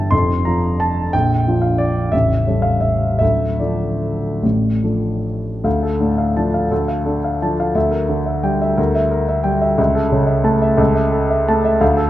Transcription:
Already playing: G1 G2 E3 C#4 A4 E5 G5 A5
0.11 F1 F2 C6
0.45 F3 D4 F4 A#5
0.80 A5
1.13 A#0 A#1 G5
1.47 F3 D4 F4
1.62 F5
1.78 D5
2.12 A0 A1 E5
2.47 G3 C#4 A4
2.62 F5
2.81 E5
3.19 D1 D2 E5
3.59 F3 D4 A4 D5
4.43 A1 A2
4.83 F3 D4 A4
5.64 D2 F5
5.83 A4
6.00 A2 D4
6.18 F5
6.36 F3 D4 A5
6.54 F5
6.71 D2 A4
6.88 F5
7.06 D4 A4
7.24 F5
7.42 F3 D4 A5
7.60 F5
7.75 D2 E5
7.91 A#4
8.09 D3
8.26 E5
8.43 G3 G5
8.62 E5
8.77 D2 A#4
8.95 E5
9.11 A#4
9.29 E5
9.44 G3 G5
9.61 E5
9.78 C#2 E5
9.95 A4
10.12 C#3
10.27 E5
10.44 A3 A5
10.62 E5
10.77 C#2 A4
10.95 E5
11.12 A4
11.30 E5
11.48 A3 A5
11.65 E5
11.81 D2 F5
11.97 A4

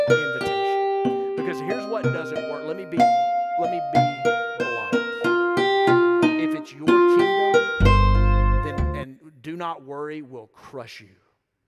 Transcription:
0.07 C3 A#4
0.41 G4
1.05 C4
1.37 C4
1.70 D#5
2.03 C3 A#4
2.35 D#5
2.97 C4 F5
3.64 D#5
3.95 C3 F5
4.25 A#4
4.60 C5
4.92 C4 A#4
5.24 F4
5.57 G4
5.87 C3 F4
6.22 D#4
6.87 C4 F4
7.19 G4
7.54 A#4
7.80 G1 G2
7.85 C5
8.15 F4
8.78 D2 G3

